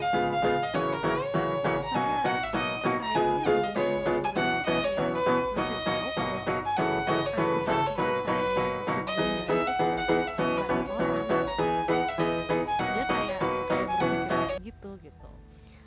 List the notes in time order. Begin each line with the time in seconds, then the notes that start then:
0.01 F5
0.13 C#3 G#3 B3 F4 G#4
0.32 F5
0.42 C#3 G#3 B3 F4 G#4
0.63 D#5
0.74 F#2 C#3 E3 A#3 C#4 F#4 C#5
0.93 A#4
1.03 F#2 C#3 E3 A#3 C#4 F#4
1.23 C#5
1.34 F#2 C#3 E3 A#3 C#4 F#4
1.64 F#2 C#3 E3 A#3 C#4 F#4
1.84 A#5
1.94 B2 F#3 A#3 D#4 F#4 G#5
2.24 B2 F#3 A#3 D#4 F#4 F#5
2.43 E5
2.53 B2 F#3 A#3 D#4 F#4 D#5
2.84 B2 F#3 A#3 D#4 F#4
3.03 A#5
3.15 C#3 G#3 B3 F4 G#4 G#5
3.45 C#3 G#3 B3 F4 G#4 F5
3.64 D#5
3.76 C#3 G#3 B3 F4 G#4 C#5
4.05 C#3 G#3 B3 F4 G#4
4.24 G#5
4.36 F#2 B2 E3 B3 C#4 F#4 F#5
4.65 F#2 B2 E3 B3 C#4 F#4 D#5
4.84 C#5
4.97 F#2 B2 E3 B3 C#4 F#4
5.14 B4
5.26 F#2 B2 E3 B3 C#4 F#4
5.56 B2 F#3 A#3 D#4 F#4 D#5
5.86 B2 F#3 A#3 D#4 F#4
6.17 B2 F#3 A#3 D#4 F#4
6.46 B2 F#3 A#3 D#4 F#4
6.66 G#5
6.77 F#2 C#3 E3 A3 C#4 F#4 F#5
7.07 F#2 C#3 E3 A3 C#4 F#4 D#5
7.26 C#5
7.37 F#2 C#3 E3 A3 C#4 F#4 B4
7.67 F#2 C#3 E3 A3 C#4 F#4 A4
7.86 C#5
7.97 B2 F#3 A#3 D#4 F#4 B4
8.27 B2 F#3 A#3 D#4 F#4 B4
8.56 B2 F#3 A#3 D#4 F#4
8.87 B2 F#3 A#3 D#4 F#4
9.07 D#5
9.18 E3 B3 D#4 G#4
9.48 E3 B3 D#4 G#4 E5
9.67 F#5
9.79 E3 B3 D#4 G#4
9.97 F#5
10.08 E3 B3 D#4 G#4
10.27 E5
10.38 F#2 B2 E3 B3 C#4 F#4 D#5
10.57 B4
10.69 F#2 B2 E3 B3 C#4 F#4
10.87 C#5
10.99 F#2 B2 E3 B3 C#4 F#4
11.29 F#2 B2 E3 B3 C#4 F#4
11.47 A#5
11.58 E3 B3 D#4 G#4 G#5
11.88 E3 B3 D#4 G#4 F#5
12.08 E5
12.18 E3 B3 D#4 G#4 D#5
12.49 E3 B3 D#4 G#4
12.68 G#5
12.79 B2 F#3 A#3 D#4 F#4 F#5
13.09 B2 F#3 A#3 D#4 F#4 D#5
13.28 C#5
13.40 B2 F#3 A#3 D#4 F#4 B4
13.70 B2 F#3 A#3 D#4 F#4
13.88 G#5
14.00 F#2 B2 E3 B3 C#4 F#4 F#5
14.30 F#2 B2 E3 B3 C#4 F#4 D#5
14.49 C#5